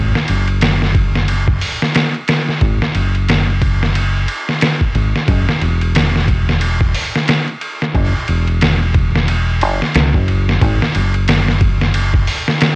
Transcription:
Already playing: G#1
0.15 snare
0.28 F#1, ride
0.47 ride
0.61 snare, ride
0.82 snare
0.95 kick, ride
1.15 snare
1.28 ride
1.48 kick
1.61 open hi-hat
1.82 snare
1.95 snare, ride
2.14 ride
2.28 snare, ride
2.49 snare
2.61 G#1, kick, ride
2.82 snare
2.95 F#1, ride
3.15 ride
3.29 snare, ride
3.62 kick, ride
3.83 snare
3.95 ride
4.28 ride
4.49 snare
4.61 snare, ride
4.81 kick
4.95 G#1, ride
5.16 snare
5.28 F#1, kick, ride
5.49 snare
5.61 E1, ride
5.81 ride
5.95 snare, ride
6.16 snare
6.28 kick, ride
6.49 snare
6.61 ride
6.81 kick
6.95 open hi-hat
7.16 snare
7.28 snare, ride
7.48 ride
7.61 ride
7.82 snare
7.95 F#1, kick, ride
8.28 E1, ride
8.48 ride
8.61 snare, ride
8.94 kick, ride
9.16 snare
9.28 ride
9.61 F#1, ride
9.82 snare
9.94 C#2, snare, ride
10.14 F#1, kick
10.28 ride
10.49 snare
10.61 G#1, kick, ride
10.82 snare
10.95 F#1, ride
11.14 ride
11.28 snare, ride
11.48 snare
11.61 kick, ride
11.81 snare
11.94 ride
12.14 kick
12.27 open hi-hat
12.48 snare
12.60 snare, ride

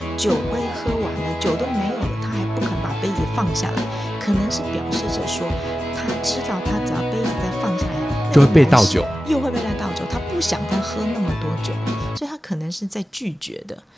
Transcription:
Already playing: E2 G#4 C#5 E5 B5
0.00 E2 E3 G#3 B3 E4, closed hi-hat
0.13 G#4
0.29 E2 B2 E3 G#3 B3 E4, snare, closed hi-hat
0.33 B4
0.44 kick
0.51 G#4
0.58 E3 G#3 B3 E4 G#4, closed hi-hat
0.71 E3 G#3 B3 E4, snare, closed hi-hat
0.87 E2 G#3, kick, closed hi-hat
1.00 G#3 B3 E4
1.05 E3
1.16 E3 G#3 B3 E4 G#4, closed hi-hat
1.30 closed hi-hat
1.45 E2 B2 E3 G#3 B3 E4 E5, snare, closed hi-hat
1.61 G5
1.73 G#3, closed hi-hat
1.88 E3 G#3 B3 E4
1.92 F5
2.02 A1 A2 E3 A3 C#4 E4 A4 C#6, kick, closed hi-hat
2.31 A1 E3 A3 C#4, closed hi-hat
2.35 E4
2.49 A4 C#5 E5
2.60 A2 E3 A3 C#4 E4, snare, closed hi-hat
2.75 B4, kick
2.89 E3 A3 C#4 E4 F#4 A4, closed hi-hat
3.03 C#4 E4, snare, closed hi-hat
3.07 A3
3.17 A1 A3 B4, kick, closed hi-hat
3.33 A3 C#4 E4
3.47 E3 A3 C#4 A4, kick, closed hi-hat
3.52 E4
3.62 closed hi-hat
3.76 A2 E3 A3 C#4 E4, snare, closed hi-hat
4.05 A3, closed hi-hat
4.20 A3 C#4 E4
4.33 E1 E2 B2 E3 B3 C#5 E5 B5, kick, closed hi-hat
4.37 G#3 G#4
4.49 E5
4.63 E1 E3 G#3 B3, closed hi-hat
4.67 G#4
4.78 F#5
4.92 E2 B2 E3 G#3 B3 E4 G#4 G#5, snare, closed hi-hat
5.06 kick
5.21 E3 G#3 B3 G#4 E5, closed hi-hat
5.35 E3 G#3 B3 G#4, snare, closed hi-hat
5.50 E1 B3, kick, closed hi-hat
5.64 E3 G#3 B3 G#4
5.78 E3 G#3 B3 G#4, closed hi-hat
5.93 closed hi-hat
6.07 E2 B2 E3 G#3 B3 E4 G#4, snare, closed hi-hat
6.35 B3, closed hi-hat
6.51 E3 G#3 B3 G#4
6.65 B1 B3 D#4 F#4 B4 C#5 D#5 C#6, kick, closed hi-hat
6.94 B1 B3 D#4 F#4 C#5, closed hi-hat
7.24 B3 D#4 F#4 C#5 G#5, snare, closed hi-hat
7.38 kick
7.43 F#5
7.51 B3 D#4 F#4 C#5, closed hi-hat
7.64 F#4 B4 C#5, closed hi-hat
7.68 D#4
7.81 B1 D#4 C#5, kick, closed hi-hat
7.94 D#4 F#4 C#5
8.01 B4 E5 G#5
8.08 A2 B3 D#4 F#4 C#5, kick, closed hi-hat
8.22 F#5, closed hi-hat
8.37 B3 D#4 F#4 B4 C#5, snare, closed hi-hat
8.60 B4
8.68 F#2 D#4, closed hi-hat
8.81 D#4 F#4 C#5
8.94 E2 B2 E3 G#3 B3 G#4 E5 B5, kick, closed hi-hat
8.99 E5
9.25 E2 E3 G#3 B3 G#4, closed hi-hat
9.53 E2 B2 E3 G#3 B3 G#4 G#5, snare, closed hi-hat
9.69 kick
9.83 E3 G#3 B3, closed hi-hat
9.87 G#4
9.96 G#3 B3 G#4, closed hi-hat
10.01 E3
10.12 E2 G#3 F#5, kick, closed hi-hat
10.27 E3 G#3 B3 G#4
10.42 E3 G#3 B3 G#4, closed hi-hat
10.70 E2 B2 E3 G#3 B3 G#4 E5, snare, closed hi-hat
10.99 G#3, closed hi-hat
11.14 E3 G#3 B3 G#4, closed hi-hat
11.26 A1 A2 E3 A3 A4 A5 C#6, kick, closed hi-hat
11.30 C#4 E4
11.57 A1 E3 A3 C#4 E4, closed hi-hat
11.72 closed hi-hat
11.86 A2 E3 A3 C#4 E4 C#6, snare, closed hi-hat
12.00 kick

